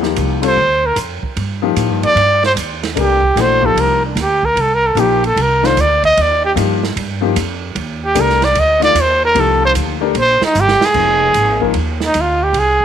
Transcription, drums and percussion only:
0.03 snare soft
0.16 hi-hat pedal soft
0.16 ride medium
0.43 ride medium
0.96 hi-hat pedal medium
0.96 ride medium
1.23 kick medium
1.37 ride medium
1.76 hi-hat pedal medium
1.76 ride medium
2.03 ride soft
2.17 ride medium
2.43 snare soft
2.57 hi-hat pedal medium
2.57 ride medium
2.83 snare medium
2.83 ride soft
2.97 ride medium
3.23 kick medium
3.37 snare soft
3.37 hi-hat pedal soft
3.37 ride medium
3.63 kick medium
3.77 ride medium
4.17 snare soft
4.17 hi-hat pedal medium
4.17 ride medium
4.43 kick medium
4.57 ride medium
4.97 hi-hat pedal soft
4.97 ride medium
5.24 ride soft
5.37 ride medium
5.64 snare medium
5.77 hi-hat pedal medium
5.77 ride medium
6.03 kick medium
6.03 ride soft
6.17 ride medium
6.57 hi-hat pedal medium
6.57 ride medium
6.83 snare medium
6.97 ride medium
7.36 hi-hat pedal medium
7.36 ride medium
7.76 ride medium
8.16 hi-hat pedal medium
8.16 ride medium
8.29 snare soft
8.42 snare medium
8.42 ride soft
8.55 ride medium
8.82 snare soft
8.82 ride medium
8.96 hi-hat pedal medium
8.96 ride medium
9.36 ride medium
9.75 hi-hat pedal medium
9.75 ride medium
10.15 ride medium
10.42 snare medium
10.55 hi-hat pedal medium
10.68 snare medium
10.81 snare medium
10.94 kick medium
10.94 crash medium
11.34 hi-hat pedal medium
11.34 ride medium
11.61 kick soft
11.74 ride medium
12.00 snare medium
12.14 hi-hat pedal medium
12.14 ride medium
12.54 ride medium
12.81 kick soft

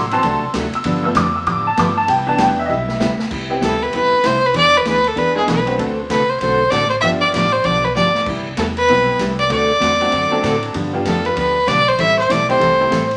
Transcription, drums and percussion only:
0.11 ride medium
0.23 kick soft
0.23 ride medium
0.54 kick soft
0.54 snare medium
0.54 hi-hat pedal medium
0.54 ride medium
0.73 ride medium
0.84 kick soft
0.84 ride medium
1.15 kick soft
1.15 snare medium
1.15 hi-hat pedal medium
1.15 ride medium
1.46 kick soft
1.46 ride medium
1.77 kick soft
1.77 snare medium
1.77 hi-hat pedal medium
1.77 ride medium
2.08 kick soft
2.08 ride medium
2.38 kick soft
2.38 snare medium
2.38 hi-hat pedal medium
2.38 ride medium
2.88 snare medium
3.00 snare loud
3.00 hi-hat pedal medium
3.19 snare medium
3.31 kick medium
3.31 crash medium
3.62 kick soft
3.62 snare medium
3.62 hi-hat pedal medium
3.62 ride medium
3.93 kick soft
3.93 ride medium
4.24 kick soft
4.24 snare medium
4.24 hi-hat pedal medium
4.24 ride medium
4.54 kick soft
4.54 ride medium
4.85 kick soft
4.85 snare medium
4.85 hi-hat pedal medium
4.85 ride medium
5.04 ride soft
5.17 kick soft
5.17 ride medium
5.48 kick soft
5.48 snare medium
5.48 hi-hat pedal medium
5.48 ride medium
5.67 ride medium
5.79 kick soft
5.79 ride medium
6.10 kick soft
6.10 snare medium
6.10 hi-hat pedal medium
6.10 ride medium
6.41 kick soft
6.41 ride medium
6.72 kick soft
6.72 snare medium
6.72 hi-hat pedal medium
6.72 ride medium
7.03 kick soft
7.03 ride medium
7.34 kick soft
7.34 snare medium
7.34 hi-hat pedal medium
7.34 ride medium
7.64 kick soft
7.64 ride medium
7.96 snare soft
7.96 hi-hat pedal medium
8.15 snare medium
8.26 kick medium
8.26 crash medium
8.57 kick soft
8.57 snare medium
8.57 hi-hat pedal medium
8.57 ride medium
8.77 ride soft
8.88 kick soft
8.88 ride medium
9.19 kick soft
9.19 snare medium
9.19 hi-hat pedal medium
9.19 ride medium
9.39 ride soft
9.50 kick soft
9.50 ride medium
9.81 kick soft
9.81 snare medium
9.81 hi-hat pedal medium
9.81 ride medium
10.01 ride medium
10.12 kick soft
10.12 ride medium
10.43 kick soft
10.43 snare medium
10.43 hi-hat pedal medium
10.43 ride medium
10.63 ride soft
10.74 kick soft
10.74 ride medium
11.05 kick soft
11.05 snare medium
11.05 hi-hat pedal medium
11.05 ride medium
11.25 ride soft
11.36 kick soft
11.36 ride medium
11.67 kick soft
11.67 snare medium
11.67 hi-hat pedal medium
11.67 ride medium
11.98 kick soft
11.98 ride medium
12.30 kick soft
12.30 snare medium
12.30 hi-hat pedal medium
12.30 ride medium
12.49 ride medium
12.61 kick soft
12.61 ride medium
12.92 kick soft
12.92 snare medium
12.92 hi-hat pedal medium
12.92 ride medium
13.11 ride soft

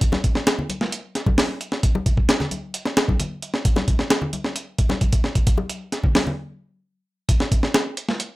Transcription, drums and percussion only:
0.01 kick loud
0.01 closed hi-hat medium
0.12 snare soft
0.12 high bongo medium
0.12 high conga medium
0.24 kick medium
0.24 closed hi-hat medium
0.35 snare medium
0.47 snare loud
0.47 closed hi-hat medium
0.59 low conga medium
0.69 closed hi-hat medium
0.69 high conga medium
0.81 snare soft
0.92 closed hi-hat medium
1.15 snare soft
1.15 closed hi-hat medium
1.26 kick loud
1.26 high bongo soft
1.26 high conga medium
1.38 snare loud
1.38 open hi-hat medium
1.61 closed hi-hat medium
1.72 snare soft
1.83 kick loud
1.83 closed hi-hat medium
1.95 high bongo medium
1.95 high conga medium
2.06 kick loud
2.06 closed hi-hat medium
2.17 kick medium
2.29 snare loud
2.29 closed hi-hat medium
2.40 snare soft
2.40 low conga medium
2.51 closed hi-hat medium
2.51 high conga medium
2.74 closed hi-hat medium
2.85 snare soft
2.85 high bongo medium
2.97 snare loud
2.97 closed hi-hat medium
3.08 kick loud
3.08 high conga medium
3.20 closed hi-hat medium
3.20 low conga medium
3.42 closed hi-hat medium
3.54 snare medium
3.65 kick loud
3.65 closed hi-hat medium
3.76 snare soft
3.76 high bongo medium
3.76 high conga medium
3.88 kick medium
3.88 closed hi-hat medium
3.99 snare medium
4.10 snare loud
4.10 closed hi-hat medium
4.22 low conga medium
4.33 closed hi-hat medium
4.33 high conga medium
4.44 snare soft
4.56 closed hi-hat medium
4.78 kick loud
4.78 closed hi-hat medium
4.89 snare soft
4.89 high bongo soft
4.89 high conga medium
5.01 kick medium
5.01 closed hi-hat medium
5.12 kick loud
5.12 closed hi-hat medium
5.24 snare soft
5.35 kick medium
5.35 closed hi-hat medium
5.47 kick loud
5.47 closed hi-hat medium
5.57 high bongo medium
5.57 high conga medium
5.70 closed hi-hat medium
5.92 snare soft
5.92 closed hi-hat medium
6.03 kick medium
6.03 low conga medium
6.15 snare loud
6.15 open hi-hat medium
6.15 high conga medium
6.27 low conga medium
7.29 kick loud
7.29 closed hi-hat medium
7.40 snare soft
7.52 kick loud
7.52 closed hi-hat medium
7.63 snare medium
7.74 snare loud
7.74 closed hi-hat medium
7.97 closed hi-hat medium
8.09 snare soft
8.20 closed hi-hat medium

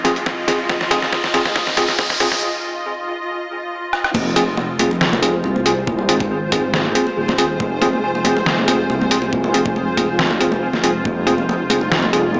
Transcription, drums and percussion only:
0.05 snare medium
0.05 closed hi-hat medium
0.16 closed hi-hat soft
0.26 kick loud
0.26 snare medium
0.48 snare loud
0.48 closed hi-hat medium
0.69 kick loud
0.69 snare medium
0.81 snare medium
0.91 snare medium
0.91 closed hi-hat medium
1.02 snare medium
1.13 kick loud
1.13 snare medium
1.24 snare medium
1.34 snare loud
1.34 closed hi-hat medium
1.45 snare medium
1.56 kick loud
1.56 snare medium
1.67 snare medium
1.77 snare loud
1.77 closed hi-hat medium
1.89 snare medium
1.89 closed hi-hat soft
1.99 kick loud
1.99 snare loud
2.10 snare medium
2.20 snare loud
2.20 closed hi-hat medium
2.32 snare medium
3.93 cross-stick medium
4.04 cross-stick medium
4.14 kick loud
4.14 crash loud
4.14 high conga loud
4.36 closed hi-hat medium
4.36 muted conga soft
4.48 high conga medium
4.57 muted conga medium
4.79 closed hi-hat medium
4.79 high conga medium
4.91 muted conga soft
5.01 snare loud
5.12 muted conga medium
5.12 high conga medium
5.23 closed hi-hat medium
5.44 muted conga medium
5.56 high conga medium
5.66 closed hi-hat medium
5.66 muted conga medium
5.87 kick loud
5.87 high conga medium
5.99 muted conga medium
6.09 closed hi-hat medium
6.20 kick loud
6.20 muted conga medium
6.20 high conga medium
6.52 kick medium
6.52 closed hi-hat medium
6.52 muted conga medium
6.52 high conga loud
6.74 snare loud
6.74 muted conga medium
6.85 high conga medium
6.95 closed hi-hat medium
7.07 muted conga soft
7.28 snare soft
7.28 muted conga medium
7.28 high conga loud
7.38 closed hi-hat medium
7.60 kick loud
7.60 muted conga soft
7.60 high conga medium
7.82 closed hi-hat medium
7.82 muted conga medium
7.93 high conga medium
8.15 muted conga medium
8.24 closed hi-hat medium
8.24 high conga loud
8.37 muted conga medium
8.46 snare loud
8.58 high conga medium
8.68 closed hi-hat medium
8.68 muted conga medium
8.90 muted conga medium
9.01 high conga medium
9.11 closed hi-hat medium
9.22 muted conga medium
9.33 kick loud
9.33 high conga medium
9.44 muted conga medium
9.54 closed hi-hat medium
9.65 kick loud
9.65 high conga medium
9.76 muted conga soft
9.97 kick medium
9.97 closed hi-hat medium
9.97 muted conga medium
9.97 high conga medium
10.19 snare loud
10.30 muted conga soft
10.30 high conga medium
10.41 closed hi-hat medium
10.52 muted conga medium
10.73 snare soft
10.73 high conga medium
10.84 closed hi-hat medium
10.84 muted conga soft
11.05 kick loud
11.05 high conga medium
11.27 closed hi-hat medium
11.27 muted conga soft
11.38 high conga medium
11.49 muted conga medium
11.70 closed hi-hat medium
11.70 high conga medium
11.81 muted conga medium
11.92 snare loud
12.02 muted conga medium
12.02 high conga medium
12.13 closed hi-hat medium
12.34 muted conga medium

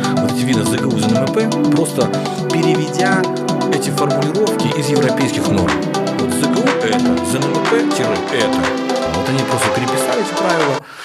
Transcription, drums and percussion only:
0.04 closed hi-hat medium
0.17 closed hi-hat soft
0.17 mid tom medium
0.29 kick loud
0.29 closed hi-hat medium
0.41 closed hi-hat soft
0.53 closed hi-hat loud
0.53 mid tom medium
0.66 closed hi-hat medium
0.78 kick loud
0.78 closed hi-hat soft
0.91 closed hi-hat soft
0.91 mid tom medium
1.02 closed hi-hat medium
1.09 closed hi-hat medium
1.15 closed hi-hat soft
1.27 kick loud
1.27 closed hi-hat medium
1.27 mid tom medium
1.40 closed hi-hat soft
1.52 closed hi-hat loud
1.64 closed hi-hat soft
1.64 mid tom medium
1.76 kick loud
1.76 closed hi-hat medium
1.89 closed hi-hat soft
2.01 closed hi-hat loud
2.01 mid tom medium
2.14 closed hi-hat soft
2.25 kick loud
2.25 closed hi-hat medium
2.38 closed hi-hat soft
2.38 mid tom medium
2.50 closed hi-hat loud
2.63 closed hi-hat medium
2.75 kick loud
2.75 closed hi-hat soft
2.75 mid tom medium
2.87 closed hi-hat soft
2.99 closed hi-hat loud
3.06 closed hi-hat medium
3.12 closed hi-hat soft
3.12 mid tom medium
3.24 kick loud
3.24 closed hi-hat medium
3.37 closed hi-hat soft
3.49 closed hi-hat loud
3.49 mid tom medium
3.61 closed hi-hat soft
3.73 kick loud
3.73 closed hi-hat medium
3.86 closed hi-hat soft
3.86 mid tom medium
3.98 closed hi-hat medium
4.10 closed hi-hat soft
4.22 kick loud
4.22 closed hi-hat medium
4.22 mid tom medium
4.35 closed hi-hat soft
4.47 closed hi-hat loud
4.59 closed hi-hat medium
4.59 mid tom medium
4.71 kick loud
4.71 closed hi-hat soft
4.84 closed hi-hat soft
4.96 closed hi-hat medium
4.96 mid tom medium
5.02 closed hi-hat medium
5.09 closed hi-hat soft
5.21 kick loud
5.21 cross-stick medium
5.21 closed hi-hat medium
5.33 closed hi-hat soft
5.45 closed hi-hat loud
5.45 mid tom medium
5.58 cross-stick medium
5.58 closed hi-hat soft
5.70 kick loud
5.70 clap loud
5.70 closed hi-hat medium
5.82 closed hi-hat soft
5.82 mid tom medium
5.94 cross-stick medium
5.94 closed hi-hat medium
6.07 closed hi-hat soft
6.19 kick loud
6.19 closed hi-hat medium
6.19 mid tom medium
6.32 cross-stick medium
6.32 closed hi-hat soft
6.44 closed hi-hat loud
6.56 closed hi-hat medium
6.56 mid tom medium
6.68 kick loud
6.68 cross-stick medium
6.68 clap loud
6.68 closed hi-hat soft
6.81 closed hi-hat soft
6.93 closed hi-hat medium
6.93 mid tom medium
6.99 closed hi-hat medium
7.05 cross-stick medium
7.05 closed hi-hat soft
7.17 kick loud
7.17 closed hi-hat medium
7.30 closed hi-hat soft
7.30 mid tom medium
7.42 cross-stick medium
7.42 closed hi-hat loud
7.55 closed hi-hat soft
7.66 kick loud
7.66 clap loud
7.66 closed hi-hat medium
7.66 mid tom medium
7.79 cross-stick medium
7.79 closed hi-hat soft
7.91 closed hi-hat medium
8.04 closed hi-hat soft
8.04 mid tom medium
8.16 kick loud
8.16 cross-stick medium
8.16 closed hi-hat medium
8.28 clap soft
8.28 closed hi-hat soft
8.40 closed hi-hat loud
8.40 mid tom loud
8.53 cross-stick medium
8.53 closed hi-hat medium
8.65 kick loud
8.65 clap loud
8.65 closed hi-hat soft
8.78 closed hi-hat soft
8.78 mid tom medium
8.89 cross-stick medium
8.89 closed hi-hat medium
8.96 closed hi-hat medium
9.02 closed hi-hat soft
9.14 kick loud
9.14 closed hi-hat medium
9.14 mid tom medium
9.27 cross-stick medium
9.27 closed hi-hat soft
9.39 closed hi-hat loud
9.51 closed hi-hat soft
9.51 mid tom medium
9.63 kick loud
9.63 cross-stick medium
9.63 clap loud
9.63 closed hi-hat medium
9.76 closed hi-hat soft
9.88 closed hi-hat medium
9.88 mid tom loud
10.00 cross-stick medium
10.00 closed hi-hat soft
10.12 kick loud
10.12 closed hi-hat medium
10.25 closed hi-hat soft
10.25 mid tom medium
10.37 cross-stick medium
10.37 closed hi-hat loud
10.50 closed hi-hat medium
10.62 kick loud
10.62 clap loud
10.62 closed hi-hat soft
10.62 mid tom loud
10.74 cross-stick medium
10.74 closed hi-hat soft

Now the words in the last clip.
вот эти вина ЗГУ, ЗНМП, просто переведя эти формулировки из европейских норм. Вот ЗГУ– это, ЗНМП-это. Вот они просто переписали эти правила,